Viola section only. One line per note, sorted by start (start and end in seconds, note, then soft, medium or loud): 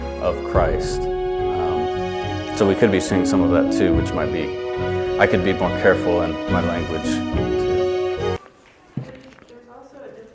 0.00 0.24 F4 soft
0.00 0.25 C#5 soft
0.26 0.53 G#4 soft
0.26 0.55 B4 soft
0.54 0.81 G#4 soft
0.54 3.90 C#5 soft
0.82 0.90 F#4 soft
1.38 1.65 G#4 medium
1.66 1.74 F#4 soft
1.95 2.03 C#4 soft
2.23 2.50 G#4 medium
2.52 2.60 F#4 soft
3.09 3.36 G#4 medium
3.37 3.45 F#4 soft
3.65 3.73 C#4 soft
3.93 4.20 B4 medium
3.93 8.14 D#5 medium
4.22 4.30 F#4 soft
4.79 5.05 B4 medium
5.08 5.16 F#4 medium
5.37 5.45 D#4 medium
5.63 5.90 B4 medium
5.92 6.00 F#4 soft
6.49 6.75 B4 medium
6.77 6.85 F#4 medium
7.06 7.14 D#4 soft
7.35 7.60 G#4 medium
7.62 7.70 F#4 soft
8.19 8.36 G#4 medium
8.19 8.36 C#5 medium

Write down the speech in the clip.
of Christ. Um, so we could be seeing some of that too, which might be, I could be more careful in my language too.